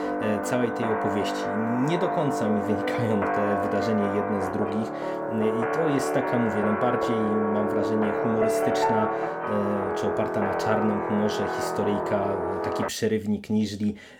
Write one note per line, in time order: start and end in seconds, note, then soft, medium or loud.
0.00 0.81 G1 medium
0.00 0.81 G2 medium
0.00 0.61 D3 medium
0.00 0.41 B3 medium
0.22 1.41 D4 medium
0.42 1.21 B3 medium
0.63 1.01 D3 medium
0.83 2.01 G1 medium
0.83 2.01 G2 medium
1.03 1.81 D3 medium
1.22 1.60 B3 medium
1.42 2.62 D4 soft
1.62 2.42 B3 soft
1.82 2.22 D3 medium
2.02 3.20 G1 medium
2.02 3.21 G2 medium
2.23 3.01 D3 medium
2.43 2.81 B3 medium
2.63 3.80 D4 medium
2.83 3.61 B3 medium
3.02 3.41 D3 medium
3.22 4.38 G1 medium
3.22 4.39 G2 medium
3.43 4.21 D3 medium
3.62 4.00 B3 medium
3.82 4.40 D4 medium
4.02 4.41 B3 soft
4.22 4.42 D3 medium
4.42 5.61 D1 medium
4.42 5.61 D2 medium
4.62 5.40 A2 medium
4.82 5.20 D3 medium
5.02 6.21 F#3 soft
5.21 6.00 D3 medium
5.41 5.81 A2 medium
5.62 6.80 D1 medium
5.62 6.81 D2 medium
5.83 6.61 A2 medium
6.02 6.41 D3 medium
6.22 7.41 F#3 medium
6.43 7.21 D3 medium
6.63 7.01 A2 medium
6.82 8.00 D1 medium
6.82 8.01 D2 medium
7.03 7.80 A2 medium
7.22 7.61 D3 medium
7.43 8.61 F#3 medium
7.62 8.40 D3 medium
7.82 8.20 A2 medium
8.02 9.18 D1 medium
8.02 9.19 D2 medium
8.22 9.01 A2 medium
8.42 8.81 D3 medium
8.42 8.61 E5 medium
8.62 9.20 F#3 medium
8.62 8.81 F#5 medium
8.82 9.21 D3 medium
8.82 9.19 A5 medium
9.02 9.22 A2 medium
9.23 10.40 E1 medium
9.23 10.41 E2 medium
9.43 10.21 B2 medium
9.63 10.01 E3 medium
9.82 11.00 G#3 medium
10.02 10.81 E3 medium
10.22 10.61 B2 soft
10.42 11.61 E1 medium
10.42 11.61 E2 medium
10.63 11.40 B2 medium
10.82 11.20 E3 medium
11.02 12.20 G#3 soft
11.22 12.01 E3 medium
11.42 11.81 B2 medium
11.62 12.81 E1 medium
11.62 12.81 E2 medium
11.82 12.62 B2 medium
12.02 12.42 E3 medium
12.22 12.89 G#3 medium
12.43 12.89 E3 medium
12.63 12.89 B2 soft
12.82 12.89 E1 medium
12.82 12.89 E2 medium